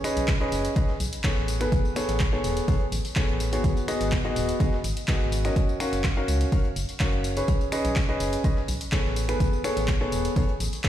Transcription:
0.04 upright piano C#4 G#4 B4 D#5, finger snap, closed hi-hat, open hi-hat, tambourine
0.17 fm bass B1, closed hi-hat, tambourine
0.28 kick, snare, clap, closed hi-hat, tambourine
0.41 upright piano C#4 G#4 B4 D#5, closed hi-hat
0.52 fm bass F#1, closed hi-hat, open hi-hat, tambourine
0.65 closed hi-hat, tambourine
0.76 fm bass B1, upright piano C#4 G#4 B4 D#5, kick, closed hi-hat, tambourine
0.89 snare
1.00 fm bass B1, closed hi-hat, open hi-hat, tambourine
1.13 closed hi-hat, tambourine
1.24 upright piano B3 G#4 A4 C#5, kick, snare, clap, closed hi-hat, tambourine
1.37 fm bass A1, snare
1.48 closed hi-hat, open hi-hat, tambourine
1.61 upright piano B3 G#4 A4 B4, finger snap, closed hi-hat, tambourine
1.72 fm bass A1, kick, closed hi-hat, tambourine
1.85 tambourine
1.96 upright piano B3 G#4 A4 C#5, finger snap, closed hi-hat, open hi-hat, tambourine
2.09 fm bass A1, snare, closed hi-hat, tambourine
2.20 kick, snare, clap, closed hi-hat, tambourine
2.33 upright piano B3 G#4 A4 C#5
2.44 fm bass E1, closed hi-hat, open hi-hat, tambourine
2.57 closed hi-hat, tambourine
2.68 fm bass A1, upright piano B3 G#4 A4 C#5, kick, closed hi-hat, open hi-hat, tambourine
2.81 closed hi-hat
2.92 fm bass A1, closed hi-hat, open hi-hat, tambourine
3.05 open hi-hat, tambourine
3.16 upright piano B3 G#4 A4 C#5, kick, snare, clap, closed hi-hat, tambourine
3.29 fm bass A1, closed hi-hat
3.40 closed hi-hat, open hi-hat, tambourine
3.53 upright piano B3 F#4 G#4 C#5, closed hi-hat, tambourine
3.64 fm bass G#1, kick, closed hi-hat, tambourine
3.77 closed hi-hat, tambourine
3.88 upright piano B3 F#4 G#4 D#5, finger snap, closed hi-hat, open hi-hat, tambourine
4.01 fm bass G#1, closed hi-hat, tambourine
4.12 kick, snare, clap, closed hi-hat, tambourine
4.25 upright piano B3 F#4 G#4 D#5, closed hi-hat
4.36 fm bass D#1, closed hi-hat, open hi-hat, tambourine
4.49 closed hi-hat, tambourine
4.60 fm bass G#1, upright piano B3 F#4 G#4 D#5, kick, closed hi-hat, tambourine
4.73 snare
4.84 fm bass G#1, closed hi-hat, open hi-hat, tambourine
4.97 closed hi-hat, tambourine
5.08 upright piano B3 F#4 G#4 D#5, kick, snare, clap, closed hi-hat, tambourine
5.21 fm bass G#1, snare
5.32 closed hi-hat, open hi-hat, tambourine
5.45 upright piano C#4 F#4 A#4 D#5, finger snap, closed hi-hat, tambourine
5.56 fm bass F#1, kick, closed hi-hat, tambourine
5.69 tambourine
5.80 upright piano C#4 F#4 A#4 F5, finger snap, closed hi-hat, open hi-hat, tambourine
5.93 fm bass F#1, snare, closed hi-hat, tambourine
6.04 kick, snare, clap, closed hi-hat, tambourine
6.17 upright piano C#4 F#4 A#4 F5
6.28 fm bass C#2, closed hi-hat, open hi-hat, tambourine
6.41 closed hi-hat, tambourine
6.52 fm bass F#1, upright piano C#4 F#4 A#4 F5, kick, closed hi-hat, open hi-hat, tambourine
6.65 closed hi-hat
6.76 fm bass F#1, closed hi-hat, open hi-hat, tambourine
6.89 open hi-hat, tambourine
7.00 upright piano C#4 F#4 A#4 F5, kick, snare, clap, closed hi-hat, tambourine
7.13 fm bass F#1, closed hi-hat
7.24 closed hi-hat, open hi-hat, tambourine
7.37 upright piano C#4 G#4 B4 C#5, closed hi-hat, tambourine
7.48 fm bass B1, kick, closed hi-hat, tambourine
7.61 closed hi-hat, tambourine
7.72 upright piano C#4 G#4 B4 D#5, finger snap, closed hi-hat, open hi-hat, tambourine
7.85 fm bass B1, closed hi-hat, tambourine
7.96 kick, snare, clap, closed hi-hat, tambourine
8.09 upright piano C#4 G#4 B4 D#5, closed hi-hat
8.20 fm bass F#1, closed hi-hat, open hi-hat, tambourine
8.33 closed hi-hat, tambourine
8.44 fm bass B1, upright piano C#4 G#4 B4 D#5, kick, closed hi-hat, tambourine
8.57 snare
8.68 fm bass B1, closed hi-hat, open hi-hat, tambourine
8.81 closed hi-hat, tambourine
8.92 upright piano B3 G#4 A4 C#5, kick, snare, clap, closed hi-hat, tambourine
9.05 fm bass A1, snare
9.16 closed hi-hat, open hi-hat, tambourine
9.29 upright piano B3 G#4 A4 B4, finger snap, closed hi-hat, tambourine
9.40 fm bass A1, kick, closed hi-hat, tambourine
9.53 tambourine
9.64 upright piano B3 G#4 A4 C#5, finger snap, closed hi-hat, open hi-hat, tambourine
9.77 fm bass A1, snare, closed hi-hat, tambourine
9.88 kick, snare, clap, closed hi-hat, tambourine
10.01 upright piano B3 G#4 A4 C#5
10.12 fm bass E1, closed hi-hat, open hi-hat, tambourine
10.25 closed hi-hat, tambourine
10.36 fm bass A1, upright piano B3 G#4 A4 C#5, kick, closed hi-hat, open hi-hat, tambourine
10.49 closed hi-hat
10.60 fm bass A1, closed hi-hat, open hi-hat, tambourine
10.73 open hi-hat, tambourine
10.84 upright piano B3 G#4 A4 C#5, kick, snare, clap, closed hi-hat, tambourine

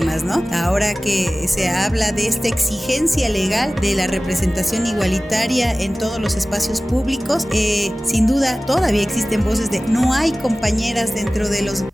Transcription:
Already playing: cello section C#2, string section C#3 A#3 D#4 F4 A#4, felt piano A#3 C#4 F4
0.00 felt piano F3, cello A#3, kick, cross-stick, closed hi-hat
0.17 closed hi-hat
0.33 felt piano A#3, closed hi-hat
0.49 closed hi-hat
0.64 cello section C2, string section C3 G4 C5, felt piano D#3, cello G3, kick, closed hi-hat
0.80 closed hi-hat
0.94 felt piano C4, closed hi-hat, low woodblock
1.11 closed hi-hat
1.26 felt piano D#3, kick, cross-stick, closed hi-hat, low woodblock
1.43 closed hi-hat
1.57 cello C4, felt piano D#4, closed hi-hat
1.74 closed hi-hat
1.88 felt piano D#3, cello A#3, kick, closed hi-hat
2.05 closed hi-hat
2.20 felt piano A#3, closed hi-hat
2.36 closed hi-hat
2.51 felt piano D#3, kick, cross-stick, closed hi-hat
2.68 closed hi-hat
2.83 felt piano C4, closed hi-hat
2.98 closed hi-hat
3.14 cello section F2, felt piano D#3, string section F3 D#4 G#4, cello G#3, kick, closed hi-hat
3.30 closed hi-hat
3.45 felt piano G#3, closed hi-hat
3.61 closed hi-hat
3.76 felt piano D#3, cello C4, kick, cross-stick, closed hi-hat, low woodblock
3.93 closed hi-hat
4.07 felt piano C4, cello C#4, closed hi-hat
4.24 closed hi-hat
4.39 felt piano D#4, cello D#4, kick, closed hi-hat
4.55 closed hi-hat
4.70 felt piano D#4, cello F4, closed hi-hat
4.85 closed hi-hat
5.01 felt piano D#3, cello D#4, kick, cross-stick, closed hi-hat
5.17 closed hi-hat
5.32 felt piano G#3, cello C4, closed hi-hat
5.48 closed hi-hat
5.63 cello section D#2, felt piano D#3, string section D#3 F4 G4 A#4, cello A#3, kick, closed hi-hat
5.80 closed hi-hat
5.95 cello G3, felt piano A#3, closed hi-hat
6.11 closed hi-hat
6.26 felt piano D#4, kick, cross-stick, closed hi-hat, low woodblock
6.42 closed hi-hat
6.57 felt piano D#4, closed hi-hat
6.73 closed hi-hat
6.89 felt piano D#3, kick, closed hi-hat
7.05 closed hi-hat
7.20 felt piano G3, closed hi-hat
7.36 closed hi-hat
7.51 felt piano D#3, kick, cross-stick, closed hi-hat
7.68 closed hi-hat
7.82 felt piano A#3, closed hi-hat
7.98 closed hi-hat
8.14 cello section C#2, string section C#3 A#3, felt piano F4, kick, closed hi-hat
8.30 closed hi-hat
8.46 felt piano F4, closed hi-hat
8.62 closed hi-hat
8.77 felt piano F3, cello G#3, kick, cross-stick, closed hi-hat, low woodblock
8.93 closed hi-hat
9.07 felt piano A#3, cello C#4, closed hi-hat
9.25 closed hi-hat
9.38 felt piano F3, cello C4, kick, closed hi-hat
9.57 closed hi-hat
9.70 cello A#3, felt piano C#4, closed hi-hat
9.87 closed hi-hat
10.02 felt piano F4, kick, cross-stick, closed hi-hat
10.19 closed hi-hat
10.32 cello G#3, felt piano F4, closed hi-hat
10.50 closed hi-hat
10.63 cello section C2, string section C3 G4 C5, felt piano D#3, cello G3, kick, closed hi-hat
10.81 closed hi-hat
10.96 felt piano A#3, closed hi-hat
11.12 closed hi-hat
11.27 felt piano D#3, kick, cross-stick, closed hi-hat, low woodblock
11.43 closed hi-hat
11.59 felt piano C4, closed hi-hat
11.74 closed hi-hat

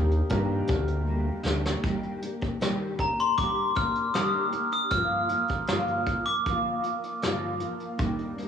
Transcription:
Already playing: analog synth bass D#2, steel-string acoustic guitar A#3 D4 G4, upright piano D4 F4 G4 A#4
0.11 closed hi-hat
0.29 analog synth bass G2, steel-string acoustic guitar D#3 G3 A#3 D4, upright piano D4 F4 G4 A#4, kick, closed hi-hat
0.34 steel-string acoustic guitar G4
0.67 analog synth bass D2, steel-string acoustic guitar D4 G4, kick, closed hi-hat
0.72 steel-string acoustic guitar A#3
0.88 closed hi-hat
1.06 steel-string acoustic guitar G3 A#3 D4
1.11 steel-string acoustic guitar G4
1.45 analog synth bass D2, steel-string acoustic guitar D4 G4, snare
1.50 steel-string acoustic guitar A#3
1.66 snare
1.83 steel-string acoustic guitar D#3 G3 A#3 D4 G4, kick, closed hi-hat
2.03 closed hi-hat
2.21 steel-string acoustic guitar A#3 D4 G4, closed hi-hat
2.41 kick, closed hi-hat
2.60 steel-string acoustic guitar D#3 G3 A#3 D4 G4, snare, closed hi-hat
2.98 steel-string acoustic guitar D4 G4, glockenspiel A#5, kick, closed hi-hat
3.03 steel-string acoustic guitar A#3
3.19 glockenspiel C6, closed hi-hat
3.37 steel-string acoustic guitar G3 A#3 D4 G4, glockenspiel D6, kick, closed hi-hat
3.74 steel-string acoustic guitar A#3 D4 G4, glockenspiel F6, kick, closed hi-hat
3.95 closed hi-hat
4.13 steel-string acoustic guitar D#3 G3 A#3 D4 G4, glockenspiel D#6, snare, closed hi-hat
4.51 steel-string acoustic guitar A#3 D4 G4, closed hi-hat
4.72 glockenspiel D#6, closed hi-hat
4.90 steel-string acoustic guitar G2 D3 F3 A#3 F4, glockenspiel F6, kick, closed hi-hat
5.28 steel-string acoustic guitar F3 A#3 F4, closed hi-hat
5.48 kick, snare, closed hi-hat
5.67 steel-string acoustic guitar G2 D3 F3 A#3 F4, snare, closed hi-hat
5.88 closed hi-hat
6.06 steel-string acoustic guitar F3 A#3 F4, kick, closed hi-hat
6.26 glockenspiel D6, closed hi-hat
6.45 steel-string acoustic guitar D3 F3 A#3, kick, closed hi-hat
6.49 steel-string acoustic guitar F4
6.83 steel-string acoustic guitar F3 A#3 F4, closed hi-hat
7.03 closed hi-hat
7.22 steel-string acoustic guitar G2 D3 F3 A#3 F4, snare, closed hi-hat
7.60 steel-string acoustic guitar F3 A#3 F4, closed hi-hat
7.80 closed hi-hat
7.98 steel-string acoustic guitar D#3 G3 A#3 D4, kick, closed hi-hat
8.19 closed hi-hat
8.36 steel-string acoustic guitar A#3 D4, closed hi-hat
8.40 steel-string acoustic guitar G3

